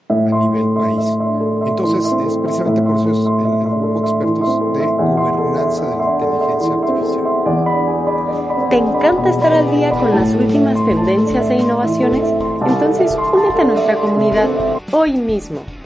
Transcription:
0.10 2.62 A2 soft
0.10 0.31 E5 soft
0.32 0.51 E5 soft
0.32 0.51 C6 medium
0.54 0.88 A4 soft
0.76 0.95 E5 soft
0.76 0.95 C6 soft
0.98 1.19 E5 soft
1.20 1.39 E5 soft
1.20 1.39 C6 soft
1.26 1.55 D4 soft
1.40 1.75 A4 soft
1.61 1.81 E5 soft
1.61 1.81 C6 soft
1.84 2.28 E3 soft
1.84 2.04 C6 soft
2.04 2.23 E5 soft
2.04 2.23 C6 soft
2.11 2.55 C4 soft
2.25 2.57 A4 soft
2.46 2.64 E5 soft
2.46 2.64 C6 soft
2.66 4.96 A2 medium
2.66 2.84 E5 soft
2.85 3.03 E5 soft
2.85 3.04 C6 soft
3.05 3.37 A4 soft
3.25 3.43 E5 soft
3.25 3.44 C6 soft
3.45 3.63 E5 soft
3.65 3.82 E5 soft
3.65 3.83 C6 soft
3.71 3.97 D4 soft
3.83 4.15 A4 soft
4.03 4.21 E5 soft
4.03 4.21 C6 soft
4.23 4.64 E3 soft
4.23 4.40 C6 soft
4.41 4.59 E5 soft
4.41 4.59 C6 soft
4.47 4.89 C4 soft
4.61 4.92 A4 soft
4.80 4.97 E5 soft
4.80 4.98 C6 soft
4.98 7.39 E2 medium
4.98 5.16 E5 soft
5.17 5.36 E5 soft
5.17 5.36 C6 medium
5.38 5.71 A4 soft
5.58 5.76 E5 soft
5.58 5.77 C6 medium
5.78 5.98 E5 medium
5.99 6.18 E5 soft
5.99 6.18 C6 medium
6.07 6.34 D4 soft
6.22 6.53 A4 soft
6.41 6.59 E5 soft
6.41 6.59 C6 soft
6.60 7.04 E3 soft
6.60 6.81 C6 soft
6.83 7.00 E5 soft
6.83 7.00 C6 medium
6.88 7.32 C4 soft
7.02 7.35 A4 soft
7.25 7.43 E5 soft
7.25 7.43 C6 soft
7.46 10.09 E2 medium
7.46 7.64 D5 medium
7.66 7.84 D5 soft
7.66 7.84 B5 medium
7.73 8.17 D4 soft
7.87 8.20 G#4 soft
8.07 8.26 D5 soft
8.07 8.26 B5 medium
8.28 8.74 D4 soft
8.28 8.48 D5 soft
8.50 8.70 D5 soft
8.50 8.70 B5 soft
8.57 8.87 C4 soft
8.71 9.08 G#4 soft
8.87 9.36 D4 soft
8.94 9.15 D5 soft
8.94 9.15 B5 soft
9.18 9.69 B2 soft
9.18 9.40 B5 soft
9.41 9.63 D5 soft
9.41 9.63 B5 soft
9.50 10.01 B3 soft
9.67 10.04 G#4 soft
9.91 10.10 D5 soft
9.91 10.11 B5 soft
10.12 12.55 A2 medium
10.12 10.46 A5 medium
10.34 10.68 A4 soft
10.55 10.88 E5 soft
10.75 11.09 C6 medium
10.97 11.30 A5 soft
11.17 11.51 A4 soft
11.27 11.53 D4 soft
11.39 11.72 E5 soft
11.61 11.92 C6 soft
11.83 12.24 E3 soft
11.83 12.13 E5 soft
12.03 12.33 A4 soft
12.09 12.49 C4 soft
12.22 12.52 E5 soft
12.41 12.59 C6 soft
12.61 14.79 C2 medium
12.61 12.91 A5 soft
12.80 13.10 A4 soft
12.99 13.28 E5 soft
13.18 13.48 C6 medium
13.37 13.68 A5 soft
13.56 13.87 A4 medium
13.63 13.89 D4 soft
13.77 14.07 E5 soft
13.96 14.27 C6 soft
14.16 14.58 C3 soft
14.16 14.47 E5 soft
14.36 14.67 A4 medium
14.44 14.79 C4 soft
14.56 14.79 E5 soft
14.75 14.79 C6 soft

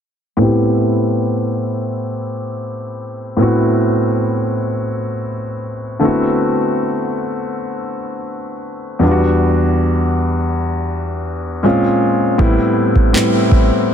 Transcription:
0.37 3.34 A2 medium
0.37 3.35 B3 medium
0.37 3.35 C4 medium
0.41 3.36 E4 medium
0.41 3.37 G4 medium
3.37 5.96 A2 medium
3.37 5.97 B3 medium
3.37 5.98 C4 medium
3.41 5.99 E4 medium
3.41 5.99 F#4 medium
5.99 8.97 D3 medium
5.99 8.97 A3 medium
5.99 8.98 B3 medium
5.99 8.98 C4 medium
6.04 8.99 E4 medium
6.04 8.99 F#4 medium
8.99 11.59 E2 medium
8.99 11.60 G3 medium
8.99 11.60 B3 medium
9.03 11.61 D4 medium
9.03 9.10 F4 medium
9.11 11.65 F#4 medium
11.63 12.39 A#2 medium
11.63 12.39 G#3 medium
11.63 12.39 C4 medium
11.63 12.40 C#4 medium
11.63 12.40 F4 medium
12.38 12.91 A2 medium
12.38 12.92 G3 medium
12.38 12.92 B3 medium
12.38 12.92 C4 medium
12.38 12.93 E4 medium
12.38 kick loud
12.96 kick medium
13.13 13.93 A2 medium
13.13 13.93 G3 medium
13.13 13.93 B3 medium
13.13 13.93 C4 medium
13.13 13.93 E4 medium
13.13 clap loud
13.52 kick medium

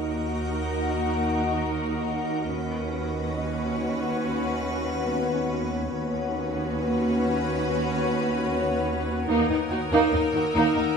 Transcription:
0.00 2.48 D#2 soft
0.00 2.49 D#2 soft
0.00 2.48 D#4 soft
0.00 2.48 F#4 soft
0.00 2.48 A#4 soft
0.00 2.06 C#5 soft
0.00 2.48 D#5 soft
0.00 2.48 F#5 soft
2.52 5.86 D#2 soft
2.52 5.87 C#4 soft
2.52 5.87 F#4 soft
2.52 5.86 B4 soft
2.52 5.89 B4 soft
2.52 5.90 C#5 soft
2.52 5.87 F#5 soft
3.37 5.86 D#5 soft
5.06 7.56 B3 soft
5.06 7.56 B4 soft
5.90 9.24 D#2 soft
5.90 9.25 D#2 soft
5.90 9.24 C#4 medium
5.90 9.25 F#4 soft
5.90 9.24 B4 soft
5.90 9.24 B4 medium
5.90 9.25 C#5 soft
5.90 9.24 F#5 soft
9.28 9.36 D#2 medium
9.28 9.48 A#3 medium
9.28 9.48 D#4 medium
9.28 10.97 D#4 medium
9.28 10.97 A#4 soft
9.28 10.97 A#4 medium
9.28 10.97 F#5 medium
9.28 10.97 D#6 soft
9.49 9.57 D#2 soft
9.49 9.58 D#4 soft
9.71 9.79 D#2 soft
9.71 9.79 D#4 soft
9.71 9.79 F#4 soft
9.92 10.00 D#2 medium
9.92 10.12 A#3 medium
9.92 10.12 D#4 medium
10.12 10.21 D#2 soft
10.12 10.21 D#4 soft
10.12 10.22 D#4 soft
10.12 10.97 A#4 soft
10.12 10.97 E6 soft
10.34 10.42 D#2 soft
10.34 10.43 D#4 soft
10.34 10.43 F#4 soft
10.55 10.63 D#2 medium
10.55 10.75 A#3 medium
10.55 10.75 D#4 medium
10.76 10.84 D#2 soft
10.76 10.84 D#4 soft
10.76 10.85 D#4 soft

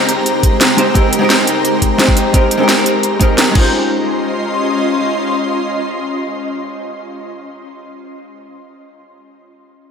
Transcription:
0.00 0.49 G#3 medium
0.00 3.51 G#3 medium
0.00 0.50 C4 medium
0.00 0.50 D#4 medium
0.00 0.51 G4 medium
0.00 3.51 G4 medium
0.00 0.52 A#4 loud
0.00 3.51 C5 medium
0.00 3.51 A#5 medium
0.09 closed hi-hat medium
0.26 closed hi-hat medium
0.43 kick medium
0.43 closed hi-hat medium
0.61 snare loud
0.61 closed hi-hat medium
0.77 0.84 G#3 medium
0.77 0.85 C4 medium
0.77 0.85 D#4 medium
0.77 0.85 G4 medium
0.77 0.86 C5 medium
0.77 closed hi-hat medium
0.94 1.18 G#3 medium
0.94 1.19 C4 medium
0.94 1.19 D#4 medium
0.94 1.20 G4 medium
0.94 1.20 A#4 loud
0.94 kick loud
0.94 closed hi-hat medium
1.13 closed hi-hat medium
1.19 1.96 G#3 medium
1.19 1.97 C4 medium
1.19 1.97 D#4 medium
1.23 1.98 G4 medium
1.23 1.99 A#4 loud
1.30 snare loud
1.30 closed hi-hat medium
1.47 closed hi-hat medium
1.65 closed hi-hat medium
1.82 kick medium
1.82 closed hi-hat medium
1.98 2.31 G#3 medium
1.98 2.32 C4 medium
1.98 2.32 D#4 medium
1.98 2.32 G4 medium
1.98 2.33 C5 loud
1.98 snare loud
1.98 closed hi-hat medium
2.08 kick loud
2.17 closed hi-hat medium
2.33 2.56 G#3 medium
2.33 2.58 C4 medium
2.33 2.58 D#4 medium
2.33 2.59 G4 medium
2.33 2.59 A#4 medium
2.33 kick loud
2.33 closed hi-hat medium
2.51 closed hi-hat medium
2.57 3.18 G#3 medium
2.57 3.18 C4 medium
2.57 3.19 D#4 medium
2.62 3.20 G4 medium
2.62 3.20 A#4 loud
2.69 snare loud
2.69 closed hi-hat medium
2.86 closed hi-hat medium
3.03 closed hi-hat medium
3.19 3.50 G#3 medium
3.19 3.53 C4 medium
3.19 3.53 D#4 medium
3.19 3.54 G4 medium
3.19 3.54 A#4 loud
3.19 kick medium
3.19 closed hi-hat medium
3.38 snare loud
3.38 closed hi-hat medium
3.51 7.63 G#3 medium
3.51 7.65 C#4 medium
3.55 7.26 C#4 medium
3.55 7.67 D#4 medium
3.55 7.26 F4 medium
3.55 7.69 F4 medium
3.55 7.26 D#5 medium
3.55 7.26 C6 medium
3.55 kick loud
3.55 crash medium
3.60 7.71 C5 medium

